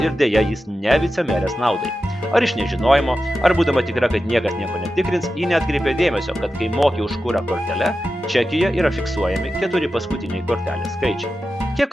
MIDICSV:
0, 0, Header, 1, 5, 480
1, 0, Start_track
1, 0, Key_signature, -4, "minor"
1, 0, Tempo, 375235
1, 1887, Time_signature, 4, 2, 24, 8
1, 15102, End_track
2, 0, Start_track
2, 0, Title_t, "Flute"
2, 0, Program_c, 0, 73
2, 460, Note_on_c, 0, 79, 114
2, 608, Note_off_c, 0, 79, 0
2, 1171, Note_on_c, 0, 79, 106
2, 1323, Note_off_c, 0, 79, 0
2, 1649, Note_on_c, 0, 79, 108
2, 1802, Note_off_c, 0, 79, 0
2, 1904, Note_on_c, 0, 80, 111
2, 2566, Note_off_c, 0, 80, 0
2, 2620, Note_on_c, 0, 77, 107
2, 3061, Note_off_c, 0, 77, 0
2, 3102, Note_on_c, 0, 77, 105
2, 3579, Note_on_c, 0, 76, 114
2, 3598, Note_off_c, 0, 77, 0
2, 5495, Note_off_c, 0, 76, 0
2, 5744, Note_on_c, 0, 80, 106
2, 6646, Note_off_c, 0, 80, 0
2, 6701, Note_on_c, 0, 77, 92
2, 6778, Note_off_c, 0, 77, 0
2, 6937, Note_on_c, 0, 79, 109
2, 7380, Note_off_c, 0, 79, 0
2, 7422, Note_on_c, 0, 79, 106
2, 7902, Note_on_c, 0, 76, 86
2, 7921, Note_off_c, 0, 79, 0
2, 8377, Note_on_c, 0, 77, 88
2, 8396, Note_off_c, 0, 76, 0
2, 8988, Note_off_c, 0, 77, 0
2, 9588, Note_on_c, 0, 80, 114
2, 10303, Note_on_c, 0, 77, 103
2, 10322, Note_off_c, 0, 80, 0
2, 10776, Note_off_c, 0, 77, 0
2, 10786, Note_on_c, 0, 77, 106
2, 11224, Note_off_c, 0, 77, 0
2, 11268, Note_on_c, 0, 76, 117
2, 13125, Note_off_c, 0, 76, 0
2, 13417, Note_on_c, 0, 80, 103
2, 14319, Note_off_c, 0, 80, 0
2, 14376, Note_on_c, 0, 77, 97
2, 14609, Note_on_c, 0, 79, 109
2, 14628, Note_off_c, 0, 77, 0
2, 15078, Note_off_c, 0, 79, 0
2, 15102, End_track
3, 0, Start_track
3, 0, Title_t, "Upright piano"
3, 0, Program_c, 1, 0
3, 448, Note_on_c, 1, 64, 99
3, 449, Note_on_c, 1, 72, 95
3, 451, Note_on_c, 1, 67, 99
3, 601, Note_off_c, 1, 64, 0
3, 601, Note_off_c, 1, 72, 0
3, 603, Note_off_c, 1, 67, 0
3, 1163, Note_on_c, 1, 72, 95
3, 1164, Note_on_c, 1, 67, 105
3, 1167, Note_on_c, 1, 64, 103
3, 1318, Note_off_c, 1, 67, 0
3, 1318, Note_off_c, 1, 72, 0
3, 1320, Note_off_c, 1, 64, 0
3, 1646, Note_on_c, 1, 72, 93
3, 1648, Note_on_c, 1, 64, 99
3, 1648, Note_on_c, 1, 67, 96
3, 1800, Note_off_c, 1, 72, 0
3, 1801, Note_off_c, 1, 64, 0
3, 1801, Note_off_c, 1, 67, 0
3, 2130, Note_on_c, 1, 56, 78
3, 2137, Note_on_c, 1, 68, 76
3, 2143, Note_on_c, 1, 72, 84
3, 2522, Note_off_c, 1, 56, 0
3, 2527, Note_off_c, 1, 68, 0
3, 2530, Note_off_c, 1, 72, 0
3, 2611, Note_on_c, 1, 53, 89
3, 2615, Note_on_c, 1, 65, 85
3, 2622, Note_on_c, 1, 77, 88
3, 2806, Note_off_c, 1, 53, 0
3, 2809, Note_off_c, 1, 65, 0
3, 2813, Note_off_c, 1, 77, 0
3, 2853, Note_on_c, 1, 58, 84
3, 2856, Note_on_c, 1, 70, 83
3, 2860, Note_on_c, 1, 73, 88
3, 3048, Note_off_c, 1, 58, 0
3, 3049, Note_off_c, 1, 70, 0
3, 3052, Note_off_c, 1, 73, 0
3, 3095, Note_on_c, 1, 58, 81
3, 3097, Note_on_c, 1, 70, 84
3, 3099, Note_on_c, 1, 73, 81
3, 3486, Note_off_c, 1, 58, 0
3, 3487, Note_off_c, 1, 70, 0
3, 3488, Note_off_c, 1, 73, 0
3, 3577, Note_on_c, 1, 64, 90
3, 3578, Note_on_c, 1, 52, 84
3, 3582, Note_on_c, 1, 76, 79
3, 3770, Note_off_c, 1, 64, 0
3, 3771, Note_off_c, 1, 52, 0
3, 3773, Note_off_c, 1, 76, 0
3, 3808, Note_on_c, 1, 52, 73
3, 3813, Note_on_c, 1, 64, 81
3, 3817, Note_on_c, 1, 76, 76
3, 4202, Note_off_c, 1, 52, 0
3, 4205, Note_off_c, 1, 64, 0
3, 4207, Note_off_c, 1, 76, 0
3, 4288, Note_on_c, 1, 55, 74
3, 4290, Note_on_c, 1, 67, 76
3, 4297, Note_on_c, 1, 70, 67
3, 4485, Note_off_c, 1, 55, 0
3, 4486, Note_off_c, 1, 67, 0
3, 4490, Note_off_c, 1, 70, 0
3, 4524, Note_on_c, 1, 53, 94
3, 4525, Note_on_c, 1, 65, 91
3, 4531, Note_on_c, 1, 76, 100
3, 4919, Note_off_c, 1, 53, 0
3, 4920, Note_off_c, 1, 65, 0
3, 4924, Note_off_c, 1, 76, 0
3, 5002, Note_on_c, 1, 56, 80
3, 5006, Note_on_c, 1, 68, 80
3, 5012, Note_on_c, 1, 72, 89
3, 5399, Note_off_c, 1, 56, 0
3, 5401, Note_off_c, 1, 68, 0
3, 5404, Note_off_c, 1, 72, 0
3, 5487, Note_on_c, 1, 53, 82
3, 5491, Note_on_c, 1, 65, 87
3, 5497, Note_on_c, 1, 77, 84
3, 5882, Note_off_c, 1, 53, 0
3, 5884, Note_off_c, 1, 65, 0
3, 5888, Note_off_c, 1, 77, 0
3, 5980, Note_on_c, 1, 68, 78
3, 5981, Note_on_c, 1, 56, 80
3, 5985, Note_on_c, 1, 72, 79
3, 6369, Note_off_c, 1, 68, 0
3, 6370, Note_off_c, 1, 56, 0
3, 6373, Note_off_c, 1, 72, 0
3, 6450, Note_on_c, 1, 53, 100
3, 6458, Note_on_c, 1, 65, 89
3, 6458, Note_on_c, 1, 77, 91
3, 6647, Note_off_c, 1, 53, 0
3, 6651, Note_off_c, 1, 77, 0
3, 6652, Note_off_c, 1, 65, 0
3, 6689, Note_on_c, 1, 58, 84
3, 6695, Note_on_c, 1, 70, 80
3, 6699, Note_on_c, 1, 73, 86
3, 6886, Note_off_c, 1, 58, 0
3, 6890, Note_off_c, 1, 70, 0
3, 6892, Note_off_c, 1, 73, 0
3, 6936, Note_on_c, 1, 58, 78
3, 6940, Note_on_c, 1, 70, 87
3, 6942, Note_on_c, 1, 73, 82
3, 7327, Note_off_c, 1, 58, 0
3, 7329, Note_off_c, 1, 70, 0
3, 7331, Note_off_c, 1, 73, 0
3, 7412, Note_on_c, 1, 52, 82
3, 7415, Note_on_c, 1, 64, 89
3, 7423, Note_on_c, 1, 76, 80
3, 7608, Note_off_c, 1, 52, 0
3, 7610, Note_off_c, 1, 64, 0
3, 7615, Note_off_c, 1, 76, 0
3, 7651, Note_on_c, 1, 52, 85
3, 7652, Note_on_c, 1, 64, 84
3, 7661, Note_on_c, 1, 76, 83
3, 8044, Note_off_c, 1, 52, 0
3, 8044, Note_off_c, 1, 64, 0
3, 8050, Note_off_c, 1, 76, 0
3, 8130, Note_on_c, 1, 55, 66
3, 8137, Note_on_c, 1, 67, 71
3, 8143, Note_on_c, 1, 70, 76
3, 8327, Note_off_c, 1, 55, 0
3, 8331, Note_off_c, 1, 67, 0
3, 8334, Note_off_c, 1, 70, 0
3, 8375, Note_on_c, 1, 53, 82
3, 8379, Note_on_c, 1, 65, 91
3, 8384, Note_on_c, 1, 77, 95
3, 8766, Note_off_c, 1, 53, 0
3, 8769, Note_off_c, 1, 65, 0
3, 8771, Note_off_c, 1, 77, 0
3, 8851, Note_on_c, 1, 68, 72
3, 8852, Note_on_c, 1, 56, 86
3, 8855, Note_on_c, 1, 72, 72
3, 9244, Note_off_c, 1, 56, 0
3, 9244, Note_off_c, 1, 68, 0
3, 9246, Note_off_c, 1, 72, 0
3, 9331, Note_on_c, 1, 53, 78
3, 9339, Note_on_c, 1, 65, 82
3, 9339, Note_on_c, 1, 77, 85
3, 9724, Note_off_c, 1, 53, 0
3, 9728, Note_off_c, 1, 65, 0
3, 9729, Note_off_c, 1, 77, 0
3, 9812, Note_on_c, 1, 56, 87
3, 9815, Note_on_c, 1, 68, 80
3, 9818, Note_on_c, 1, 72, 81
3, 10204, Note_off_c, 1, 56, 0
3, 10206, Note_off_c, 1, 68, 0
3, 10208, Note_off_c, 1, 72, 0
3, 10286, Note_on_c, 1, 53, 89
3, 10292, Note_on_c, 1, 77, 92
3, 10293, Note_on_c, 1, 65, 85
3, 10484, Note_off_c, 1, 53, 0
3, 10488, Note_off_c, 1, 65, 0
3, 10488, Note_off_c, 1, 77, 0
3, 10529, Note_on_c, 1, 58, 77
3, 10533, Note_on_c, 1, 70, 85
3, 10538, Note_on_c, 1, 73, 85
3, 10726, Note_off_c, 1, 58, 0
3, 10728, Note_off_c, 1, 70, 0
3, 10731, Note_off_c, 1, 73, 0
3, 10773, Note_on_c, 1, 58, 83
3, 10777, Note_on_c, 1, 70, 76
3, 10779, Note_on_c, 1, 73, 87
3, 11164, Note_off_c, 1, 58, 0
3, 11167, Note_off_c, 1, 70, 0
3, 11168, Note_off_c, 1, 73, 0
3, 11258, Note_on_c, 1, 52, 82
3, 11260, Note_on_c, 1, 64, 85
3, 11267, Note_on_c, 1, 76, 94
3, 11451, Note_off_c, 1, 52, 0
3, 11452, Note_off_c, 1, 64, 0
3, 11456, Note_off_c, 1, 76, 0
3, 11488, Note_on_c, 1, 52, 83
3, 11492, Note_on_c, 1, 64, 85
3, 11499, Note_on_c, 1, 76, 82
3, 11881, Note_off_c, 1, 52, 0
3, 11884, Note_off_c, 1, 64, 0
3, 11888, Note_off_c, 1, 76, 0
3, 11973, Note_on_c, 1, 55, 70
3, 11978, Note_on_c, 1, 67, 72
3, 11979, Note_on_c, 1, 70, 71
3, 12167, Note_off_c, 1, 55, 0
3, 12170, Note_off_c, 1, 67, 0
3, 12171, Note_off_c, 1, 70, 0
3, 12212, Note_on_c, 1, 53, 91
3, 12215, Note_on_c, 1, 65, 90
3, 12215, Note_on_c, 1, 76, 90
3, 12603, Note_off_c, 1, 53, 0
3, 12605, Note_off_c, 1, 65, 0
3, 12605, Note_off_c, 1, 76, 0
3, 12697, Note_on_c, 1, 56, 82
3, 12700, Note_on_c, 1, 68, 82
3, 12706, Note_on_c, 1, 72, 89
3, 13086, Note_off_c, 1, 56, 0
3, 13088, Note_off_c, 1, 68, 0
3, 13091, Note_off_c, 1, 72, 0
3, 13175, Note_on_c, 1, 53, 89
3, 13180, Note_on_c, 1, 65, 88
3, 13180, Note_on_c, 1, 77, 84
3, 13564, Note_off_c, 1, 53, 0
3, 13567, Note_off_c, 1, 65, 0
3, 13568, Note_off_c, 1, 77, 0
3, 13640, Note_on_c, 1, 56, 73
3, 13646, Note_on_c, 1, 68, 85
3, 13653, Note_on_c, 1, 72, 87
3, 14035, Note_off_c, 1, 56, 0
3, 14039, Note_off_c, 1, 68, 0
3, 14043, Note_off_c, 1, 72, 0
3, 14119, Note_on_c, 1, 53, 88
3, 14122, Note_on_c, 1, 65, 96
3, 14126, Note_on_c, 1, 77, 89
3, 14318, Note_off_c, 1, 53, 0
3, 14320, Note_off_c, 1, 65, 0
3, 14322, Note_off_c, 1, 77, 0
3, 14364, Note_on_c, 1, 58, 82
3, 14367, Note_on_c, 1, 70, 87
3, 14369, Note_on_c, 1, 73, 84
3, 14561, Note_off_c, 1, 58, 0
3, 14563, Note_off_c, 1, 70, 0
3, 14564, Note_off_c, 1, 73, 0
3, 14608, Note_on_c, 1, 70, 74
3, 14610, Note_on_c, 1, 58, 83
3, 14613, Note_on_c, 1, 73, 85
3, 15000, Note_off_c, 1, 58, 0
3, 15000, Note_off_c, 1, 70, 0
3, 15002, Note_off_c, 1, 73, 0
3, 15102, End_track
4, 0, Start_track
4, 0, Title_t, "Upright bass"
4, 0, Program_c, 2, 32
4, 0, Note_on_c, 2, 36, 100
4, 141, Note_off_c, 2, 36, 0
4, 443, Note_on_c, 2, 36, 109
4, 623, Note_off_c, 2, 36, 0
4, 1159, Note_on_c, 2, 36, 97
4, 1341, Note_off_c, 2, 36, 0
4, 1637, Note_on_c, 2, 36, 103
4, 1820, Note_off_c, 2, 36, 0
4, 2593, Note_on_c, 2, 43, 96
4, 3270, Note_off_c, 2, 43, 0
4, 3320, Note_on_c, 2, 36, 88
4, 4449, Note_off_c, 2, 36, 0
4, 4517, Note_on_c, 2, 41, 94
4, 5192, Note_off_c, 2, 41, 0
4, 5244, Note_on_c, 2, 41, 97
4, 6372, Note_off_c, 2, 41, 0
4, 6440, Note_on_c, 2, 43, 96
4, 7114, Note_off_c, 2, 43, 0
4, 7159, Note_on_c, 2, 36, 93
4, 8289, Note_off_c, 2, 36, 0
4, 8361, Note_on_c, 2, 41, 101
4, 9034, Note_off_c, 2, 41, 0
4, 9079, Note_on_c, 2, 41, 86
4, 10209, Note_off_c, 2, 41, 0
4, 10282, Note_on_c, 2, 43, 92
4, 10954, Note_off_c, 2, 43, 0
4, 11000, Note_on_c, 2, 36, 96
4, 12128, Note_off_c, 2, 36, 0
4, 12202, Note_on_c, 2, 41, 89
4, 12873, Note_off_c, 2, 41, 0
4, 12926, Note_on_c, 2, 41, 101
4, 14049, Note_off_c, 2, 41, 0
4, 14121, Note_on_c, 2, 43, 93
4, 14791, Note_off_c, 2, 43, 0
4, 14839, Note_on_c, 2, 36, 88
4, 15102, Note_off_c, 2, 36, 0
4, 15102, End_track
5, 0, Start_track
5, 0, Title_t, "Drums"
5, 440, Note_on_c, 9, 63, 87
5, 441, Note_on_c, 9, 56, 107
5, 446, Note_on_c, 9, 65, 104
5, 568, Note_off_c, 9, 63, 0
5, 569, Note_off_c, 9, 56, 0
5, 574, Note_off_c, 9, 65, 0
5, 1162, Note_on_c, 9, 56, 108
5, 1167, Note_on_c, 9, 65, 109
5, 1168, Note_on_c, 9, 63, 96
5, 1290, Note_off_c, 9, 56, 0
5, 1295, Note_off_c, 9, 63, 0
5, 1295, Note_off_c, 9, 65, 0
5, 1641, Note_on_c, 9, 65, 99
5, 1643, Note_on_c, 9, 63, 102
5, 1645, Note_on_c, 9, 56, 107
5, 1769, Note_off_c, 9, 65, 0
5, 1771, Note_off_c, 9, 63, 0
5, 1773, Note_off_c, 9, 56, 0
5, 1883, Note_on_c, 9, 56, 107
5, 1884, Note_on_c, 9, 63, 41
5, 1885, Note_on_c, 9, 68, 112
5, 2011, Note_off_c, 9, 56, 0
5, 2012, Note_off_c, 9, 63, 0
5, 2013, Note_off_c, 9, 68, 0
5, 2126, Note_on_c, 9, 63, 37
5, 2129, Note_on_c, 9, 68, 75
5, 2254, Note_off_c, 9, 63, 0
5, 2257, Note_off_c, 9, 68, 0
5, 2364, Note_on_c, 9, 63, 87
5, 2367, Note_on_c, 9, 56, 70
5, 2491, Note_off_c, 9, 63, 0
5, 2495, Note_off_c, 9, 56, 0
5, 2600, Note_on_c, 9, 63, 35
5, 2600, Note_on_c, 9, 64, 84
5, 2603, Note_on_c, 9, 68, 115
5, 2728, Note_off_c, 9, 63, 0
5, 2728, Note_off_c, 9, 64, 0
5, 2731, Note_off_c, 9, 68, 0
5, 2839, Note_on_c, 9, 63, 38
5, 2847, Note_on_c, 9, 68, 90
5, 2848, Note_on_c, 9, 56, 119
5, 2967, Note_off_c, 9, 63, 0
5, 2975, Note_off_c, 9, 68, 0
5, 2976, Note_off_c, 9, 56, 0
5, 3077, Note_on_c, 9, 63, 34
5, 3205, Note_off_c, 9, 63, 0
5, 3320, Note_on_c, 9, 63, 85
5, 3328, Note_on_c, 9, 56, 69
5, 3329, Note_on_c, 9, 68, 110
5, 3447, Note_off_c, 9, 63, 0
5, 3455, Note_off_c, 9, 56, 0
5, 3457, Note_off_c, 9, 68, 0
5, 3566, Note_on_c, 9, 63, 88
5, 3694, Note_off_c, 9, 63, 0
5, 3808, Note_on_c, 9, 63, 39
5, 3809, Note_on_c, 9, 56, 111
5, 3810, Note_on_c, 9, 68, 76
5, 3936, Note_off_c, 9, 63, 0
5, 3937, Note_off_c, 9, 56, 0
5, 3938, Note_off_c, 9, 68, 0
5, 4051, Note_on_c, 9, 68, 111
5, 4054, Note_on_c, 9, 63, 37
5, 4179, Note_off_c, 9, 68, 0
5, 4182, Note_off_c, 9, 63, 0
5, 4287, Note_on_c, 9, 63, 86
5, 4292, Note_on_c, 9, 56, 68
5, 4415, Note_off_c, 9, 63, 0
5, 4420, Note_off_c, 9, 56, 0
5, 4535, Note_on_c, 9, 68, 77
5, 4663, Note_off_c, 9, 68, 0
5, 4770, Note_on_c, 9, 63, 34
5, 4773, Note_on_c, 9, 56, 120
5, 4775, Note_on_c, 9, 68, 107
5, 4898, Note_off_c, 9, 63, 0
5, 4900, Note_off_c, 9, 56, 0
5, 4903, Note_off_c, 9, 68, 0
5, 5008, Note_on_c, 9, 63, 34
5, 5136, Note_off_c, 9, 63, 0
5, 5248, Note_on_c, 9, 63, 94
5, 5252, Note_on_c, 9, 68, 87
5, 5255, Note_on_c, 9, 56, 80
5, 5375, Note_off_c, 9, 63, 0
5, 5380, Note_off_c, 9, 68, 0
5, 5383, Note_off_c, 9, 56, 0
5, 5495, Note_on_c, 9, 56, 78
5, 5622, Note_off_c, 9, 56, 0
5, 5730, Note_on_c, 9, 63, 38
5, 5731, Note_on_c, 9, 68, 118
5, 5732, Note_on_c, 9, 56, 109
5, 5858, Note_off_c, 9, 63, 0
5, 5859, Note_off_c, 9, 68, 0
5, 5860, Note_off_c, 9, 56, 0
5, 5968, Note_on_c, 9, 63, 38
5, 5979, Note_on_c, 9, 68, 77
5, 6096, Note_off_c, 9, 63, 0
5, 6107, Note_off_c, 9, 68, 0
5, 6207, Note_on_c, 9, 63, 85
5, 6214, Note_on_c, 9, 56, 72
5, 6335, Note_off_c, 9, 63, 0
5, 6342, Note_off_c, 9, 56, 0
5, 6453, Note_on_c, 9, 63, 36
5, 6453, Note_on_c, 9, 64, 75
5, 6456, Note_on_c, 9, 68, 122
5, 6581, Note_off_c, 9, 63, 0
5, 6581, Note_off_c, 9, 64, 0
5, 6584, Note_off_c, 9, 68, 0
5, 6694, Note_on_c, 9, 56, 115
5, 6694, Note_on_c, 9, 63, 38
5, 6694, Note_on_c, 9, 64, 75
5, 6697, Note_on_c, 9, 68, 85
5, 6822, Note_off_c, 9, 56, 0
5, 6822, Note_off_c, 9, 63, 0
5, 6822, Note_off_c, 9, 64, 0
5, 6825, Note_off_c, 9, 68, 0
5, 6932, Note_on_c, 9, 63, 32
5, 7060, Note_off_c, 9, 63, 0
5, 7168, Note_on_c, 9, 63, 92
5, 7175, Note_on_c, 9, 68, 103
5, 7178, Note_on_c, 9, 56, 70
5, 7296, Note_off_c, 9, 63, 0
5, 7303, Note_off_c, 9, 68, 0
5, 7306, Note_off_c, 9, 56, 0
5, 7403, Note_on_c, 9, 63, 76
5, 7531, Note_off_c, 9, 63, 0
5, 7650, Note_on_c, 9, 63, 42
5, 7653, Note_on_c, 9, 68, 80
5, 7655, Note_on_c, 9, 56, 109
5, 7778, Note_off_c, 9, 63, 0
5, 7781, Note_off_c, 9, 68, 0
5, 7783, Note_off_c, 9, 56, 0
5, 7887, Note_on_c, 9, 63, 35
5, 7894, Note_on_c, 9, 68, 114
5, 8014, Note_off_c, 9, 63, 0
5, 8022, Note_off_c, 9, 68, 0
5, 8128, Note_on_c, 9, 63, 93
5, 8136, Note_on_c, 9, 56, 72
5, 8256, Note_off_c, 9, 63, 0
5, 8264, Note_off_c, 9, 56, 0
5, 8376, Note_on_c, 9, 68, 82
5, 8504, Note_off_c, 9, 68, 0
5, 8609, Note_on_c, 9, 68, 101
5, 8610, Note_on_c, 9, 56, 106
5, 8613, Note_on_c, 9, 63, 33
5, 8737, Note_off_c, 9, 56, 0
5, 8737, Note_off_c, 9, 68, 0
5, 8741, Note_off_c, 9, 63, 0
5, 8857, Note_on_c, 9, 63, 34
5, 8985, Note_off_c, 9, 63, 0
5, 9090, Note_on_c, 9, 63, 88
5, 9092, Note_on_c, 9, 56, 80
5, 9093, Note_on_c, 9, 68, 95
5, 9218, Note_off_c, 9, 63, 0
5, 9220, Note_off_c, 9, 56, 0
5, 9221, Note_off_c, 9, 68, 0
5, 9327, Note_on_c, 9, 56, 70
5, 9334, Note_on_c, 9, 63, 72
5, 9455, Note_off_c, 9, 56, 0
5, 9462, Note_off_c, 9, 63, 0
5, 9568, Note_on_c, 9, 56, 105
5, 9571, Note_on_c, 9, 68, 109
5, 9576, Note_on_c, 9, 63, 40
5, 9696, Note_off_c, 9, 56, 0
5, 9699, Note_off_c, 9, 68, 0
5, 9704, Note_off_c, 9, 63, 0
5, 9811, Note_on_c, 9, 68, 75
5, 9812, Note_on_c, 9, 63, 34
5, 9939, Note_off_c, 9, 68, 0
5, 9940, Note_off_c, 9, 63, 0
5, 10047, Note_on_c, 9, 56, 66
5, 10053, Note_on_c, 9, 63, 95
5, 10175, Note_off_c, 9, 56, 0
5, 10181, Note_off_c, 9, 63, 0
5, 10292, Note_on_c, 9, 68, 111
5, 10299, Note_on_c, 9, 63, 33
5, 10299, Note_on_c, 9, 64, 83
5, 10419, Note_off_c, 9, 68, 0
5, 10427, Note_off_c, 9, 63, 0
5, 10427, Note_off_c, 9, 64, 0
5, 10533, Note_on_c, 9, 56, 113
5, 10534, Note_on_c, 9, 68, 80
5, 10536, Note_on_c, 9, 63, 37
5, 10661, Note_off_c, 9, 56, 0
5, 10662, Note_off_c, 9, 68, 0
5, 10664, Note_off_c, 9, 63, 0
5, 10777, Note_on_c, 9, 63, 36
5, 10905, Note_off_c, 9, 63, 0
5, 11011, Note_on_c, 9, 56, 74
5, 11015, Note_on_c, 9, 66, 79
5, 11015, Note_on_c, 9, 68, 122
5, 11016, Note_on_c, 9, 63, 97
5, 11139, Note_off_c, 9, 56, 0
5, 11143, Note_off_c, 9, 66, 0
5, 11143, Note_off_c, 9, 68, 0
5, 11144, Note_off_c, 9, 63, 0
5, 11249, Note_on_c, 9, 63, 88
5, 11377, Note_off_c, 9, 63, 0
5, 11491, Note_on_c, 9, 56, 98
5, 11494, Note_on_c, 9, 63, 39
5, 11498, Note_on_c, 9, 68, 69
5, 11619, Note_off_c, 9, 56, 0
5, 11622, Note_off_c, 9, 63, 0
5, 11625, Note_off_c, 9, 68, 0
5, 11733, Note_on_c, 9, 68, 105
5, 11735, Note_on_c, 9, 63, 36
5, 11861, Note_off_c, 9, 68, 0
5, 11863, Note_off_c, 9, 63, 0
5, 11971, Note_on_c, 9, 56, 70
5, 11976, Note_on_c, 9, 63, 94
5, 12099, Note_off_c, 9, 56, 0
5, 12104, Note_off_c, 9, 63, 0
5, 12215, Note_on_c, 9, 68, 82
5, 12342, Note_off_c, 9, 68, 0
5, 12449, Note_on_c, 9, 68, 106
5, 12452, Note_on_c, 9, 56, 118
5, 12452, Note_on_c, 9, 63, 39
5, 12577, Note_off_c, 9, 68, 0
5, 12580, Note_off_c, 9, 56, 0
5, 12580, Note_off_c, 9, 63, 0
5, 12693, Note_on_c, 9, 63, 36
5, 12821, Note_off_c, 9, 63, 0
5, 12926, Note_on_c, 9, 63, 91
5, 12927, Note_on_c, 9, 66, 76
5, 12927, Note_on_c, 9, 68, 88
5, 12932, Note_on_c, 9, 56, 75
5, 13054, Note_off_c, 9, 63, 0
5, 13054, Note_off_c, 9, 66, 0
5, 13054, Note_off_c, 9, 68, 0
5, 13060, Note_off_c, 9, 56, 0
5, 13161, Note_on_c, 9, 63, 74
5, 13173, Note_on_c, 9, 56, 75
5, 13289, Note_off_c, 9, 63, 0
5, 13301, Note_off_c, 9, 56, 0
5, 13405, Note_on_c, 9, 63, 42
5, 13406, Note_on_c, 9, 68, 114
5, 13413, Note_on_c, 9, 56, 102
5, 13533, Note_off_c, 9, 63, 0
5, 13534, Note_off_c, 9, 68, 0
5, 13541, Note_off_c, 9, 56, 0
5, 13648, Note_on_c, 9, 63, 37
5, 13649, Note_on_c, 9, 68, 76
5, 13776, Note_off_c, 9, 63, 0
5, 13777, Note_off_c, 9, 68, 0
5, 13880, Note_on_c, 9, 63, 96
5, 13893, Note_on_c, 9, 56, 66
5, 14007, Note_off_c, 9, 63, 0
5, 14021, Note_off_c, 9, 56, 0
5, 14123, Note_on_c, 9, 63, 36
5, 14123, Note_on_c, 9, 64, 82
5, 14129, Note_on_c, 9, 68, 123
5, 14251, Note_off_c, 9, 63, 0
5, 14251, Note_off_c, 9, 64, 0
5, 14257, Note_off_c, 9, 68, 0
5, 14364, Note_on_c, 9, 63, 36
5, 14368, Note_on_c, 9, 68, 84
5, 14372, Note_on_c, 9, 56, 123
5, 14492, Note_off_c, 9, 63, 0
5, 14496, Note_off_c, 9, 68, 0
5, 14499, Note_off_c, 9, 56, 0
5, 14605, Note_on_c, 9, 63, 32
5, 14733, Note_off_c, 9, 63, 0
5, 14841, Note_on_c, 9, 63, 96
5, 14845, Note_on_c, 9, 68, 118
5, 14852, Note_on_c, 9, 56, 80
5, 14969, Note_off_c, 9, 63, 0
5, 14973, Note_off_c, 9, 68, 0
5, 14980, Note_off_c, 9, 56, 0
5, 15102, End_track
0, 0, End_of_file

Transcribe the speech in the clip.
ir dėja jis ne vicemerės naudai. Ar iš nežinojimo, ar būdama tikra, kad niekas nieko netikrins, ji netkreipė dėmesio, kad kai mokė už kūrą kortelę, čekyje yra fiksuojami keturi paskutiniai kortelės skaičiai. Kiek